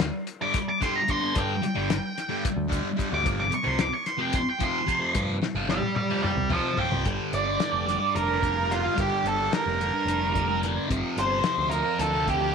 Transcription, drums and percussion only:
0.00 snare loud
0.00 closed hi-hat medium
0.27 closed hi-hat medium
0.54 kick loud
0.54 closed hi-hat loud
0.82 kick medium
0.82 snare soft
0.82 closed hi-hat medium
1.08 kick medium
1.08 closed hi-hat medium
1.36 kick loud
1.36 closed hi-hat loud
1.63 closed hi-hat medium
1.90 snare loud
1.90 closed hi-hat loud
2.18 snare soft
2.18 closed hi-hat medium
2.45 kick loud
2.45 closed hi-hat loud
2.72 kick medium
2.72 closed hi-hat medium
2.99 kick medium
2.99 closed hi-hat medium
3.26 kick loud
3.26 closed hi-hat medium
3.52 closed hi-hat medium
3.79 snare loud
3.79 closed hi-hat medium
4.06 snare soft
4.06 closed hi-hat medium
4.33 kick loud
4.33 closed hi-hat loud
4.60 kick medium
4.60 closed hi-hat medium
4.88 kick medium
4.88 closed hi-hat medium
5.15 kick loud
5.15 closed hi-hat loud
5.43 snare medium
5.69 snare medium
5.82 high tom medium
5.96 high tom medium
6.24 mid tom medium
6.38 mid tom medium
6.50 mid tom loud
6.77 floor tom loud
6.92 floor tom medium
7.05 kick loud
7.05 closed hi-hat medium
7.33 closed hi-hat medium
7.60 snare loud
7.60 closed hi-hat medium
7.89 snare soft
7.89 closed hi-hat medium
8.16 closed hi-hat medium
8.43 kick medium
8.43 closed hi-hat medium
8.72 snare soft
8.72 closed hi-hat medium
8.98 kick loud
8.98 closed hi-hat medium
9.26 closed hi-hat medium
9.53 snare loud
9.53 closed hi-hat medium
9.81 closed hi-hat medium
10.08 closed hi-hat loud
10.35 kick medium
10.35 closed hi-hat medium
10.63 snare soft
10.63 closed hi-hat medium
10.91 kick loud
10.91 closed hi-hat medium
11.18 closed hi-hat medium
11.44 snare loud
11.44 closed hi-hat medium
11.71 closed hi-hat medium
11.99 snare soft
11.99 closed hi-hat medium
12.27 kick medium
12.27 closed hi-hat medium

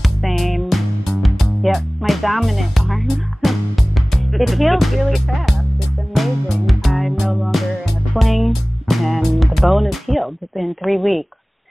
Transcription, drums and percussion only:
0.05 kick loud
0.05 closed hi-hat loud
0.38 closed hi-hat medium
0.72 snare loud
0.72 closed hi-hat medium
1.07 closed hi-hat medium
1.25 kick medium
1.40 kick medium
1.40 closed hi-hat medium
1.74 closed hi-hat medium
2.09 snare loud
2.09 closed hi-hat medium
2.42 open hi-hat medium
2.76 kick loud
2.76 closed hi-hat loud
3.10 closed hi-hat medium
3.45 snare loud
3.45 closed hi-hat medium
3.78 kick medium
3.78 closed hi-hat medium
3.97 kick medium
4.12 kick medium
4.12 closed hi-hat medium
4.47 snare soft
4.47 closed hi-hat medium
4.81 snare loud
4.81 closed hi-hat medium
5.15 closed hi-hat medium
5.48 kick loud
5.48 closed hi-hat loud
5.82 closed hi-hat medium
6.16 snare loud
6.16 closed hi-hat medium
6.51 closed hi-hat medium
6.69 kick medium
6.84 kick medium
6.84 closed hi-hat medium
7.19 closed hi-hat medium
7.54 snare loud
7.54 closed hi-hat medium
7.88 closed hi-hat medium
8.21 kick loud
8.21 closed hi-hat loud
8.55 closed hi-hat medium
8.90 snare loud
8.90 closed hi-hat medium
9.24 closed hi-hat medium
9.42 kick medium
9.57 kick medium
9.57 closed hi-hat medium
9.92 snare soft
9.92 closed hi-hat medium

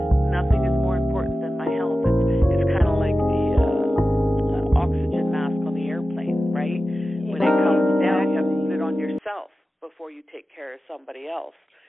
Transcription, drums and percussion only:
0.11 kick medium
0.11 closed hi-hat medium
0.50 kick loud
0.50 closed hi-hat medium
0.89 closed hi-hat soft
1.28 closed hi-hat medium
1.65 cross-stick loud
1.65 closed hi-hat medium
2.04 closed hi-hat soft
2.42 kick medium
2.42 closed hi-hat medium
2.81 kick loud
2.81 closed hi-hat medium
3.20 closed hi-hat soft
3.57 kick medium
3.57 closed hi-hat medium
3.96 cross-stick loud
3.96 closed hi-hat medium
4.35 closed hi-hat soft
4.72 kick medium
4.72 closed hi-hat medium

